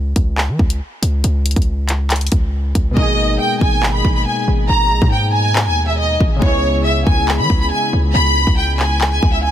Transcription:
Already playing: 808-style bass C#2
0.16 808-style bass C#2, kick, closed hi-hat
0.38 clap
0.48 808-style bass E3
0.59 808-style bass C#2, kick
0.70 closed hi-hat
1.02 808-style bass C#2, closed hi-hat
1.24 808-style bass C#2, closed hi-hat
1.46 closed hi-hat
1.51 closed hi-hat
1.56 808-style bass C#2, kick, closed hi-hat
1.62 closed hi-hat
1.89 clap, closed hi-hat
2.10 clap, closed hi-hat
2.16 closed hi-hat
2.21 closed hi-hat
2.27 closed hi-hat
2.32 808-style bass C#2, kick, closed hi-hat
2.75 808-style bass C#2, kick, closed hi-hat
2.91 synth keys B2 G#3
2.97 808-style bass G#1, synth keys A#3 D#4, violin section D#5, kick
3.02 synth keys G#4
3.40 violin section G5
3.61 808-style bass G#1, violin section G#5, kick
3.83 clap
3.94 violin section B5
4.05 808-style bass G#1, kick
4.15 violin section B5
4.26 violin section G#5
4.48 808-style bass G#1
4.69 808-style bass G#1, violin section A#5
4.91 808-style bass A#1
5.02 808-style bass G#2, kick
5.12 violin section G5
5.34 violin section G#5
5.56 clap
5.66 808-style bass D#2, violin section G#5
5.88 violin section E5
5.99 violin section D#5
6.20 808-style bass G#1, kick
6.36 synth keys C#3 G#3
6.42 808-style bass C#2, synth keys B3 E4, violin section C#5, kick
6.48 synth keys G#4
6.85 violin section E5
7.07 808-style bass C#2, violin section G#5, kick
7.28 clap
7.39 808-style bass E3, violin section B5
7.50 808-style bass C#2, kick
7.61 violin section B5
7.71 violin section G#5
7.93 808-style bass C#2
8.15 808-style bass C#2, violin section B5
8.47 808-style bass C#2, kick
8.58 violin section G5
8.79 violin section G#5, clap
9.01 clap
9.12 violin section G#5
9.23 808-style bass C#2, kick
9.33 violin section E5
9.44 violin section G#5

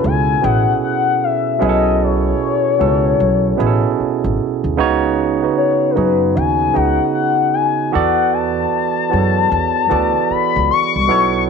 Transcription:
Already playing: tine electric piano B2 B3 C#4 E4 G#4 A4 B4
0.04 upright bass C#2, soft synth lead G#5
0.42 upright bass A1, tine electric piano B2 B3 C#4 E4 G#4, soft synth lead F#5
0.84 soft synth lead F#5
1.24 soft synth lead E5
1.59 upright bass B1, tine electric piano B2 B3 C#4 E4 G#4, soft synth lead D#5
1.69 tine electric piano A4
2.02 soft synth lead C#5
2.78 upright bass C#2, tine electric piano B2 B3 C#4 E4 A4
3.20 upright bass B1
3.57 upright bass A1, tine electric piano B2 B3 C#4 E4 G#4
3.67 tine electric piano A4
4.00 muted upright bass stroke
4.24 upright bass G#1
4.64 upright bass D2
4.77 upright bass C#2, tine electric piano C#3 B3 D#4 F#4 C#5
5.42 tine electric piano C#3 B3 D#4 F#4 B4
5.57 soft synth lead C#5
5.90 soft synth lead A#4
5.95 upright bass F#2, tine electric piano C#3 B3 D#4 F#4 G#4, soft synth lead B4
6.35 upright bass D#2, soft synth lead G#5
6.73 upright bass C#2, tine electric piano C#3 B3 D#4 F#4 D#5, soft synth lead F#5
7.15 soft synth lead F#5
7.54 soft synth lead G#5
7.92 upright bass E2, tine electric piano E3 B3 F#4 A4 D5, soft synth lead F#5
8.33 soft synth lead A5
9.10 upright bass F#2, tine electric piano E3 B3 F#4 G#4 C#5
9.18 tine electric piano A4
9.51 upright bass E2
9.89 upright bass D2, tine electric piano E3 B3 F#4 A4 D5
10.30 soft synth lead B5, muted upright bass stroke
10.56 upright bass C#2
10.71 soft synth lead C#6
10.96 upright bass C2
11.07 upright bass B1, tine electric piano B2 B3 E4 A4 C#5

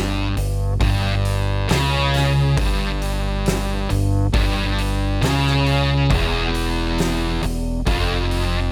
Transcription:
Already playing: fingered electric bass G1, distorted electric guitar G2
0.37 fingered electric bass G1, distorted electric guitar G2, open hi-hat
0.80 fingered electric bass G1, distorted electric guitar G2, kick, open hi-hat
1.25 open hi-hat
1.68 fingered electric bass C#2, distorted electric guitar C#3, snare, open hi-hat
2.14 snare, open hi-hat
2.57 fingered electric bass G1, distorted electric guitar G2, kick, open hi-hat
3.02 open hi-hat
3.46 snare, open hi-hat
3.89 fingered electric bass G1, distorted electric guitar G2, open hi-hat
4.34 fingered electric bass G1, distorted electric guitar G2, kick, open hi-hat
4.78 open hi-hat
5.22 fingered electric bass C#2, distorted electric guitar C#3, snare, open hi-hat
5.47 snare
5.66 open hi-hat
6.10 fingered electric bass E1, distorted electric guitar E2, kick, open hi-hat
6.54 open hi-hat
6.98 snare, open hi-hat
7.42 fingered electric bass E1, distorted electric guitar E2, open hi-hat
7.86 fingered electric bass F1, distorted electric guitar F2, kick, open hi-hat
8.31 open hi-hat

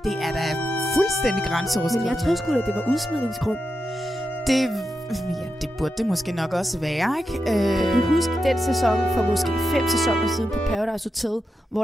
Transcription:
0.04 bass clarinet C3, clarinet E4, tenor saxophone G4, soprano saxophone G5
0.33 tenor saxophone E4
0.59 tenor saxophone G4
0.86 tenor saxophone E4
1.10 bass clarinet C3, clarinet G4, tenor saxophone G4
1.40 tenor saxophone E4
1.67 tenor saxophone G4, clarinet B4, soprano saxophone F#5
1.95 tenor saxophone E4
2.23 bass clarinet A2, tenor saxophone A4, clarinet C5, soprano saxophone F5
2.56 tenor saxophone F4
2.84 tenor saxophone A4, clarinet D5
3.18 tenor saxophone F4
3.47 bass clarinet B2, tenor saxophone D#4, clarinet D#5, soprano saxophone F5
3.83 tenor saxophone F#4
4.15 tenor saxophone D#4
4.46 tenor saxophone F#4
4.77 bass clarinet B2, tenor saxophone D#4, soprano saxophone D#5
5.11 tenor saxophone F#4
5.43 tenor saxophone D#4
5.75 tenor saxophone F#4
6.03 bass clarinet B2, tenor saxophone D#4
6.37 tenor saxophone F#4
6.69 tenor saxophone D#4
6.99 tenor saxophone F#4
7.25 bass clarinet E2, tenor saxophone E4, clarinet G4, soprano saxophone B4
7.80 clarinet B4
8.36 tenor saxophone F#4, soprano saxophone A4, clarinet A4
8.91 clarinet G4
9.44 tenor saxophone E4, soprano saxophone G4, clarinet G4
9.95 soprano saxophone A4
10.49 bass clarinet E2, tenor saxophone D4, clarinet G#4, soprano saxophone B4

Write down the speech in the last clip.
Det er da fuldstændig Men grænseoverskridende. jeg troede sgu da, det var udsmidningsgrund. Det, ja, det burde det måske nok også være, ikke? Kan Øh, du huske den sæson for måske fem sæsoner siden på Paradise Hotel, hvor